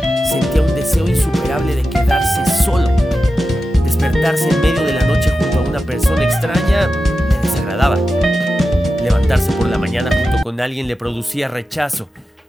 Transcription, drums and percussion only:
0.04 ride medium
0.16 hi-hat pedal medium
0.29 ride medium
0.41 snare medium
0.41 hi-hat pedal medium
0.41 ride medium
0.41 high conga medium
0.55 kick medium
0.55 ride medium
0.68 hi-hat pedal medium
0.68 muted conga soft
0.68 high conga medium
0.81 ride medium
0.93 kick medium
0.93 hi-hat pedal medium
0.93 ride medium
1.06 ride medium
1.18 kick medium
1.18 snare soft
1.18 hi-hat pedal medium
1.18 muted conga soft
1.33 snare loud
1.33 ride medium
1.44 hi-hat pedal medium
1.44 ride medium
1.44 high conga medium
1.59 ride medium
1.71 hi-hat pedal medium
1.84 ride soft
1.96 kick medium
1.96 hi-hat pedal medium
1.96 ride medium
1.96 muted conga soft
2.09 ride medium
2.21 hi-hat pedal medium
2.35 ride soft
2.46 snare loud
2.46 hi-hat pedal medium
2.46 ride medium
2.46 high conga medium
2.60 kick medium
2.60 ride medium
2.72 hi-hat pedal medium
2.72 muted conga soft
2.72 high conga medium
2.72 low conga medium
2.86 ride medium
2.98 kick medium
2.98 hi-hat pedal medium
2.98 ride medium
3.11 ride medium
3.23 kick medium
3.23 hi-hat pedal medium
3.23 muted conga soft
3.23 high conga medium
3.37 snare loud
3.37 ride medium
3.49 hi-hat pedal medium
3.49 ride medium
3.49 high conga medium
3.49 low conga medium
3.62 ride medium
3.74 kick medium
3.74 hi-hat pedal medium
3.88 snare soft
3.88 ride medium
4.00 hi-hat pedal medium
4.00 ride medium
4.00 muted conga soft
4.13 ride medium
4.25 hi-hat pedal medium
4.38 ride medium
4.50 snare loud
4.50 hi-hat pedal medium
4.50 ride medium
4.50 high conga medium
4.63 kick medium
4.63 ride medium
4.75 hi-hat pedal medium
4.75 muted conga soft
4.75 high conga medium
4.88 ride medium
5.00 kick medium
5.00 hi-hat pedal medium
5.00 ride medium
5.00 muted conga soft
5.15 ride medium
5.27 kick medium
5.27 snare soft
5.27 hi-hat pedal medium
5.27 muted conga soft
5.40 snare loud
5.40 ride soft
5.52 hi-hat pedal medium
5.52 ride medium
5.52 high conga medium
5.66 ride medium
5.78 hi-hat pedal medium
5.91 ride soft
6.03 kick medium
6.03 hi-hat pedal medium
6.03 ride medium
6.03 muted conga soft
6.17 ride medium
6.29 snare soft
6.29 hi-hat pedal medium
6.42 ride medium
6.55 snare loud
6.55 hi-hat pedal medium
6.55 ride medium
6.55 high conga medium
6.68 kick medium
6.68 ride medium
6.81 hi-hat pedal medium
6.81 muted conga soft
6.81 high conga medium
6.81 low conga medium
6.93 ride medium
7.05 kick medium
7.05 hi-hat pedal medium
7.05 ride medium
7.05 muted conga soft
7.18 ride medium
7.30 kick medium
7.30 snare soft
7.30 hi-hat pedal medium
7.30 muted conga soft
7.43 snare medium
7.43 ride medium
7.56 hi-hat pedal medium
7.56 ride medium
7.56 high conga medium
7.56 low conga medium
7.70 ride soft
7.82 kick medium
7.82 hi-hat pedal medium
7.96 snare soft
7.96 ride medium
8.08 hi-hat pedal medium
8.08 ride medium
8.08 muted conga soft
8.21 ride medium
8.33 hi-hat pedal medium
8.47 ride medium
8.59 snare loud
8.59 hi-hat pedal medium
8.59 ride medium
8.59 high conga medium
8.72 kick medium
8.72 ride soft
8.84 hi-hat pedal medium
8.84 muted conga soft
8.84 high conga medium
8.98 ride medium
9.10 kick medium
9.10 hi-hat pedal medium
9.10 ride medium
9.10 muted conga soft
9.23 ride medium
9.36 kick medium
9.36 snare soft
9.36 hi-hat pedal medium
9.49 snare medium
9.49 ride medium
9.61 hi-hat pedal medium
9.61 ride medium
9.61 high conga medium
9.74 ride medium
9.86 hi-hat pedal medium
10.00 snare soft
10.00 ride medium
10.11 kick medium
10.11 hi-hat pedal medium
10.11 ride medium
10.11 muted conga soft
10.25 ride medium
10.37 hi-hat pedal medium

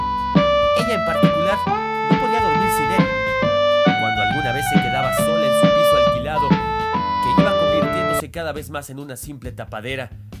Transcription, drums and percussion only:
0.35 snare loud
0.35 closed hi-hat medium
0.79 kick loud
0.79 closed hi-hat medium
1.08 closed hi-hat medium
1.23 snare loud
1.23 closed hi-hat medium
1.52 closed hi-hat medium
1.67 kick loud
1.67 closed hi-hat medium
2.11 snare loud
2.11 closed hi-hat medium
2.55 kick loud
2.55 closed hi-hat medium
2.83 closed hi-hat medium
2.98 snare loud
2.98 closed hi-hat medium
3.27 closed hi-hat medium
3.42 kick loud
3.42 closed hi-hat medium
3.86 snare loud
3.86 closed hi-hat medium
4.30 kick loud
4.30 closed hi-hat medium
4.60 closed hi-hat medium
4.75 snare loud
4.75 closed hi-hat medium
5.04 closed hi-hat medium
5.19 kick loud
5.19 closed hi-hat medium
5.63 snare loud
5.63 closed hi-hat medium
6.06 kick loud
6.06 closed hi-hat medium
6.36 closed hi-hat medium
6.50 snare loud
6.50 closed hi-hat medium
6.80 closed hi-hat medium
6.94 kick loud
6.94 closed hi-hat medium
7.38 snare loud
7.38 closed hi-hat medium
7.82 kick loud
7.82 closed hi-hat medium
8.11 closed hi-hat medium

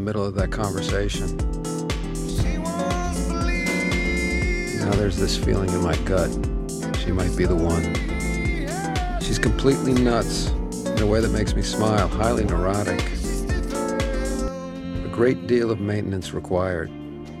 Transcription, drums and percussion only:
0.39 kick loud
0.39 closed hi-hat medium
0.64 open hi-hat loud
0.77 closed hi-hat medium
0.89 kick loud
0.89 snare loud
0.89 closed hi-hat medium
1.14 open hi-hat medium
1.28 closed hi-hat medium
1.39 kick loud
1.39 closed hi-hat medium
1.53 closed hi-hat soft
1.65 open hi-hat loud
1.78 closed hi-hat soft
1.90 kick loud
1.90 snare loud
1.90 closed hi-hat medium
2.04 closed hi-hat soft
2.15 open hi-hat medium
2.29 closed hi-hat medium
2.40 kick loud
2.40 closed hi-hat medium
2.65 open hi-hat loud
2.79 closed hi-hat soft
2.91 kick loud
2.91 snare loud
2.91 closed hi-hat medium
3.16 open hi-hat medium
3.30 closed hi-hat soft
3.41 kick loud
3.41 closed hi-hat medium
3.55 closed hi-hat soft
3.66 open hi-hat loud
3.80 closed hi-hat soft
3.91 kick loud
3.91 snare loud
3.91 closed hi-hat medium
4.05 closed hi-hat soft
4.17 open hi-hat medium
4.31 closed hi-hat soft
4.42 kick loud
4.42 closed hi-hat medium
4.67 open hi-hat loud
4.81 closed hi-hat soft
4.92 kick loud
4.92 snare loud
4.92 closed hi-hat medium
5.18 open hi-hat medium
5.31 closed hi-hat soft
5.43 kick loud
5.43 closed hi-hat medium
5.57 closed hi-hat soft
5.68 open hi-hat loud
5.82 closed hi-hat soft
5.93 kick loud
5.93 snare loud
5.93 closed hi-hat medium
6.07 closed hi-hat soft
6.18 open hi-hat loud
6.32 closed hi-hat soft
6.44 kick loud
6.44 closed hi-hat medium
6.69 open hi-hat loud
6.83 closed hi-hat soft
6.94 kick loud
6.94 snare loud
6.94 closed hi-hat medium
7.19 snare soft
7.19 open hi-hat medium
7.33 closed hi-hat soft
7.44 kick loud
7.44 closed hi-hat medium
7.58 closed hi-hat soft
7.70 open hi-hat loud
7.83 closed hi-hat soft
7.95 kick loud
7.95 snare loud
7.95 closed hi-hat medium
8.09 closed hi-hat soft
8.20 open hi-hat medium
8.34 closed hi-hat soft
8.45 kick loud
8.45 closed hi-hat medium
8.71 open hi-hat medium
8.84 closed hi-hat soft
8.96 kick loud
8.96 snare loud
8.96 closed hi-hat medium
9.21 open hi-hat medium
9.35 closed hi-hat soft
9.46 kick loud
9.46 closed hi-hat medium
9.60 closed hi-hat soft
9.71 open hi-hat loud
9.85 closed hi-hat soft
9.96 kick loud
9.96 snare loud
9.96 closed hi-hat medium
10.10 closed hi-hat soft
10.22 open hi-hat medium
10.35 closed hi-hat soft
10.47 kick loud
10.47 closed hi-hat medium
10.72 open hi-hat medium
10.86 closed hi-hat medium
10.97 kick loud
10.97 snare loud
10.97 closed hi-hat medium
11.23 open hi-hat medium
11.36 closed hi-hat soft
11.48 kick loud
11.48 closed hi-hat medium
11.62 closed hi-hat soft
11.73 open hi-hat loud
11.87 closed hi-hat medium
11.98 kick loud
11.98 snare loud
11.98 closed hi-hat medium
12.12 closed hi-hat soft
12.23 open hi-hat medium
12.37 closed hi-hat soft
12.49 kick loud
12.49 closed hi-hat medium
12.74 open hi-hat medium
12.88 closed hi-hat medium
12.99 kick loud
12.99 snare loud
12.99 closed hi-hat medium
13.24 open hi-hat medium
13.38 closed hi-hat medium
13.49 kick loud
13.49 closed hi-hat medium
13.63 closed hi-hat soft
13.75 open hi-hat loud
13.88 closed hi-hat medium
14.00 kick loud
14.00 snare loud
14.00 closed hi-hat medium
14.14 closed hi-hat soft
14.25 open hi-hat medium
14.39 closed hi-hat medium

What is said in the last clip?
middle of that conversation. now there's this feeling in my gut. She might be the one. She's completely nuts in a way that makes me smile, highly neurotic. A great deal of maintenance required.